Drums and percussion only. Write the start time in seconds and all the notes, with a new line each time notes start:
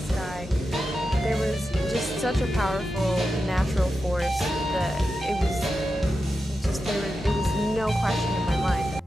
0.09 kick, open hi-hat
0.51 kick, open hi-hat
0.71 snare, open hi-hat
1.12 kick, open hi-hat
1.32 open hi-hat
1.74 kick, open hi-hat
1.93 snare, open hi-hat
2.35 kick, open hi-hat
2.54 kick, open hi-hat
2.96 open hi-hat
3.16 snare, open hi-hat
3.58 kick, open hi-hat
3.77 kick, open hi-hat
4.19 open hi-hat
4.39 snare, open hi-hat
4.80 open hi-hat
5.00 kick, open hi-hat
5.41 kick, open hi-hat
5.61 snare, open hi-hat
6.03 kick, open hi-hat
6.23 open hi-hat
6.64 kick, open hi-hat
6.84 snare, open hi-hat
7.25 kick, open hi-hat
7.45 kick, open hi-hat
7.87 open hi-hat
8.07 snare, open hi-hat
8.48 kick, open hi-hat
8.68 kick, open hi-hat